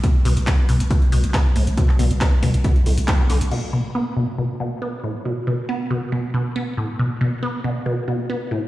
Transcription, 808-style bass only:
0.25 0.36 B1 loud
0.37 0.47 B1 medium
0.69 0.80 B1 loud
0.80 0.90 B1 medium
1.12 1.23 B1 loud
1.24 1.34 B1 medium
1.56 1.67 B1 loud
1.67 1.77 B1 medium
1.99 2.10 B1 loud
2.11 2.21 B1 medium
2.43 2.54 B1 loud
2.54 2.64 B1 medium
2.86 2.97 B1 loud
2.98 3.08 B1 medium
3.30 3.40 B1 medium
3.41 3.51 B1 medium

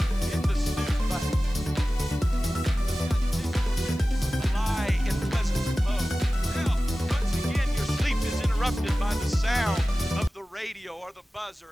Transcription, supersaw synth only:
0.00 0.38 D5 loud
0.44 0.73 D5 loud
0.77 0.96 D5 medium
0.99 1.28 C5 loud
1.33 1.52 C5 medium
1.77 2.15 B4 loud
2.22 2.50 E5 loud
2.55 2.74 E5 medium
2.77 3.06 D5 loud
3.11 3.30 D5 medium
3.55 3.93 B4 loud
4.00 4.28 G5 loud
4.33 4.52 G5 medium
4.55 4.84 G5 loud
4.88 5.07 F#5 medium
5.33 5.71 C5 loud
5.77 6.06 F#5 loud
6.11 6.30 F#5 loud
6.33 6.61 E5 loud
6.66 6.85 E5 medium
7.11 7.49 D5 loud
7.55 7.84 D5 loud
7.88 8.07 D5 medium
8.11 8.39 C5 loud
8.44 8.63 C5 medium
8.88 9.26 B4 loud
9.33 9.61 E5 loud
9.66 9.85 E5 medium
9.88 10.17 D5 loud
10.22 10.28 D5 medium

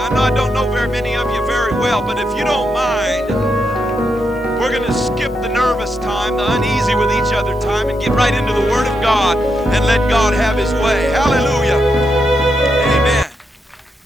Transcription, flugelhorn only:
0.00 0.13 B4 medium
0.12 0.80 D#5 medium
1.04 1.74 C#5 medium
1.72 2.40 B4 medium
2.38 2.63 G#4 medium
2.61 3.29 D#5 medium
3.30 3.99 C#5 medium
3.98 4.19 A#4 medium
4.19 4.89 A#4 medium
4.87 5.29 F#4 medium
5.64 5.71 E4 medium
5.81 6.49 F#4 medium
6.47 7.84 B4 loud
8.07 8.31 C#5 medium
8.29 8.54 B4 medium
8.52 8.76 A#4 medium
8.75 8.97 G#4 medium
8.98 9.67 G#4 medium
9.66 10.58 B4 medium
10.57 11.26 A#4 medium
11.25 12.17 G#4 medium
12.15 12.62 B4 medium
12.60 12.82 D#5 medium
12.83 13.23 C#5 medium

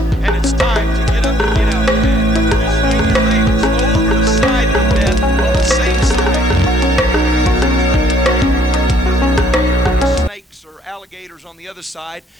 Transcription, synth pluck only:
0.28 0.37 G#4 medium
0.44 0.58 C#4 loud
0.76 0.85 E4 medium
1.08 1.17 G#4 medium
1.24 1.37 C#4 loud
1.56 1.65 E4 medium
1.88 1.97 G#4 medium
2.04 2.17 C#4 loud
2.35 2.45 E4 medium
2.67 2.77 G#4 medium
2.83 2.97 C#4 loud
3.15 3.24 E4 medium
3.47 3.56 G#4 medium
3.63 3.77 C#4 loud
3.95 4.04 E4 medium
4.27 4.41 A4 medium
4.43 4.48 C#4 loud
4.75 4.84 C#4 medium
4.91 4.96 B4 medium
5.07 5.16 F#4 medium
5.23 5.36 C#4 loud
5.55 5.64 D#4 medium
5.87 5.96 F#4 medium
6.02 6.16 C#4 loud
6.34 6.44 D#4 medium
6.66 6.75 F#4 medium
6.82 6.96 C#4 loud
7.14 7.23 D#4 medium
7.46 7.55 F#4 medium
7.62 7.76 C#4 loud
7.94 8.03 D#4 medium
8.26 8.35 F#4 medium
8.42 8.56 C#4 loud
8.74 8.83 D#4 medium
9.06 9.15 F#4 medium
9.22 9.35 C#4 loud
9.54 9.63 D#4 medium
9.86 9.95 F#4 medium
10.02 10.15 C#4 loud

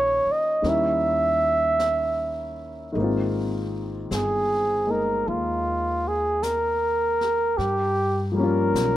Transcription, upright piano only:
0.00 0.61 D#3 soft
0.00 0.65 G#3 soft
0.00 0.63 A#3 soft
0.00 0.63 C#4 soft
0.00 0.67 F4 soft
0.62 2.91 D#3 soft
0.62 2.95 G3 soft
0.62 2.96 A#3 soft
0.62 2.96 C#4 soft
0.67 2.97 E4 soft
2.92 7.57 D#3 soft
2.92 4.85 G#3 soft
2.97 4.87 A#3 soft
2.97 7.61 C4 soft
3.03 7.62 F4 soft
4.87 7.58 G#3 soft
4.87 7.59 A#3 soft
4.87 7.60 D#4 soft
8.32 8.96 F3 soft
8.32 8.96 G3 soft
8.37 8.96 A#3 soft
8.37 8.96 C#4 soft
8.43 8.96 F4 medium

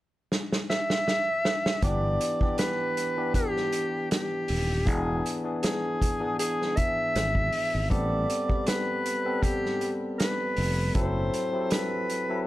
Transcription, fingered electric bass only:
1.83 2.16 G1 loud
4.50 4.88 D#1 medium
4.88 5.20 E1 medium
7.16 7.49 G#1 medium
7.75 7.89 G#1 medium
7.92 8.25 A1 medium
10.58 10.91 F1 medium
10.96 11.28 F#1 medium

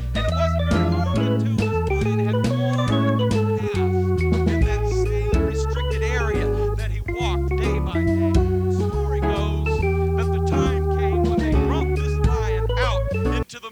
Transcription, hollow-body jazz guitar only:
0.73 0.98 E3 medium
0.73 0.99 G#3 medium
0.73 0.99 D4 medium
0.73 0.99 F4 medium
1.16 1.42 G#3 medium
1.16 1.42 C#4 medium
1.16 1.42 E4 medium
2.89 3.14 G#3 medium
2.89 3.15 C#4 medium
2.89 3.15 E4 medium
5.34 5.46 G#3 medium
5.34 5.47 C#4 medium
5.34 5.47 E4 medium
6.34 6.60 F#3 soft
6.34 6.60 B3 medium
6.34 6.61 D4 medium
7.64 7.90 F3 soft
7.64 7.90 B3 medium
7.64 7.90 D4 medium
9.22 9.77 F#3 medium
9.22 9.77 A3 medium
9.22 9.78 E4 medium
9.22 9.78 G#4 medium
10.52 10.65 D#3 medium
10.52 10.65 G3 medium
10.52 10.66 C#4 medium
10.52 10.65 F4 medium
11.53 11.79 D3 medium
11.53 11.79 A3 medium
11.53 11.80 C#4 medium
11.53 11.80 F#4 medium
13.25 13.43 B3 medium
13.25 13.43 D4 medium
13.25 13.43 A4 medium
13.25 13.43 C#5 medium

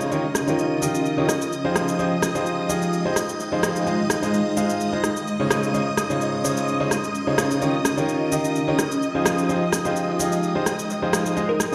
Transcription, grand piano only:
0.11 0.24 D#3 medium
0.11 0.24 D#4 medium
0.11 0.24 F4 medium
0.11 0.24 G4 medium
0.11 0.24 A#4 medium
0.11 0.24 C#5 loud
0.47 0.79 D#3 medium
0.47 0.79 D#4 medium
0.47 0.79 F4 medium
0.47 0.79 G4 medium
0.47 0.79 A#4 medium
0.47 0.79 C#5 medium
0.82 1.15 D#3 medium
0.82 1.15 D#4 medium
0.82 1.15 F4 medium
0.82 1.15 G4 medium
0.82 1.15 A#4 medium
0.82 1.15 D#5 loud
1.18 1.29 D#3 medium
1.18 1.29 D#4 medium
1.18 1.29 F4 medium
1.18 1.29 G4 medium
1.18 1.29 A#4 medium
1.18 1.29 C#5 medium
1.65 1.96 F3 medium
1.65 1.96 D#4 medium
1.65 1.96 F4 medium
1.65 1.96 G4 medium
1.65 1.96 G#4 medium
1.65 1.96 C5 loud
1.99 2.12 F3 medium
1.99 2.12 D#4 medium
1.99 2.12 F4 medium
1.99 2.12 G4 medium
1.99 2.12 G#4 medium
1.99 2.12 C5 loud
2.35 2.67 F3 medium
2.35 2.67 D#4 medium
2.35 2.67 F4 medium
2.35 2.67 G4 medium
2.35 2.67 G#4 medium
2.35 2.67 C5 medium
2.69 3.02 F3 medium
2.69 3.02 D#4 medium
2.69 3.02 F4 medium
2.69 3.02 G4 medium
2.69 3.02 G#4 medium
2.69 3.02 D#5 loud
3.05 3.17 F3 medium
3.05 3.17 D#4 medium
3.05 3.17 F4 medium
3.05 3.17 G4 medium
3.05 3.17 G#4 medium
3.05 3.17 C5 medium
3.52 3.84 F3 medium
3.52 3.84 D#4 medium
3.52 3.84 F4 medium
3.52 3.84 G4 medium
3.52 3.84 G#4 medium
3.52 3.84 C5 loud
3.87 3.99 G#3 medium
3.87 3.99 D#4 medium
3.87 3.99 F4 medium
3.87 3.99 G#4 medium
3.87 3.99 C5 medium
3.87 3.99 D#5 loud
4.22 4.54 G#3 medium
4.22 4.54 D#4 medium
4.22 4.54 F4 medium
4.22 4.54 G#4 medium
4.22 4.54 C5 medium
4.22 4.54 D#5 medium
4.57 4.90 G#3 medium
4.57 4.90 D#4 medium
4.57 4.90 F4 medium
4.57 4.90 G#4 medium
4.57 4.90 C5 medium
4.57 4.90 F5 loud
4.93 5.04 G#3 medium
4.93 5.04 D#4 medium
4.93 5.04 F4 medium
4.93 5.04 G#4 medium
4.93 5.04 C5 medium
4.93 5.04 D#5 loud
5.40 5.71 C#3 medium
5.40 5.71 D#4 medium
5.40 5.71 F4 medium
5.40 5.71 G#4 medium
5.40 5.71 C5 medium
5.40 5.71 C#5 loud
5.74 5.87 C#3 medium
5.74 5.87 D#4 medium
5.74 5.87 F4 medium
5.74 5.87 G#4 medium
5.74 5.87 C5 medium
5.74 5.87 C#5 loud
6.10 6.42 C#3 medium
6.10 6.42 D#4 medium
6.10 6.42 F4 medium
6.10 6.42 G#4 medium
6.10 6.42 C5 medium
6.10 6.42 C#5 medium
6.44 6.77 C#3 medium
6.44 6.77 D#4 medium
6.44 6.77 F4 medium
6.44 6.77 G#4 medium
6.44 6.77 C5 medium
6.44 6.77 C#5 loud
6.80 6.92 C#3 medium
6.80 6.92 D#4 medium
6.80 6.92 F4 medium
6.80 6.92 G#4 medium
6.80 6.92 C5 medium
6.80 6.92 C#5 medium
7.27 7.59 C#3 medium
7.27 7.59 D#4 medium
7.27 7.59 F4 medium
7.27 7.59 G#4 medium
7.27 7.59 C5 medium
7.27 7.59 C#5 loud
7.62 7.74 D#3 medium
7.62 7.74 D#4 medium
7.62 7.74 F4 medium
7.62 7.74 G4 medium
7.62 7.74 A#4 medium
7.62 7.74 C#5 loud
7.97 8.29 D#3 medium
7.97 8.29 D#4 medium
7.97 8.29 F4 medium
7.97 8.29 G4 medium
7.97 8.29 A#4 medium
7.97 8.29 C#5 medium
8.32 8.65 D#3 medium
8.32 8.65 D#4 medium
8.32 8.65 F4 medium
8.32 8.65 G4 medium
8.32 8.65 A#4 medium
8.32 8.65 D#5 loud
8.68 8.79 D#3 medium
8.68 8.79 D#4 medium
8.68 8.79 F4 medium
8.68 8.79 G4 medium
8.68 8.79 A#4 medium
8.68 8.79 C#5 loud
9.15 9.46 F3 medium
9.15 9.46 D#4 medium
9.15 9.46 F4 medium
9.15 9.46 G4 medium
9.15 9.46 G#4 medium
9.15 9.46 C5 loud
9.49 9.62 F3 medium
9.49 9.62 D#4 medium
9.49 9.62 F4 medium
9.49 9.62 G4 medium
9.49 9.62 G#4 medium
9.49 9.62 C5 loud
9.85 10.17 F3 medium
9.85 10.17 D#4 medium
9.85 10.17 F4 medium
9.85 10.17 G4 medium
9.85 10.17 G#4 medium
9.85 10.17 C5 medium
10.19 10.52 F3 medium
10.19 10.52 D#4 medium
10.19 10.52 F4 medium
10.19 10.52 G4 medium
10.19 10.52 G#4 medium
10.19 10.52 D#5 loud
10.55 10.67 F3 medium
10.55 10.67 D#4 medium
10.55 10.67 F4 medium
10.55 10.67 G4 medium
10.55 10.67 G#4 medium
10.55 10.67 C5 loud
11.02 11.34 F3 medium
11.02 11.34 D#4 medium
11.02 11.34 F4 medium
11.02 11.34 G4 medium
11.02 11.34 G#4 medium
11.02 11.34 C5 medium
11.37 11.49 G#3 medium
11.37 11.49 D#4 medium
11.37 11.49 F4 medium
11.37 11.49 G#4 medium
11.37 11.49 C5 medium
11.37 11.49 D#5 loud

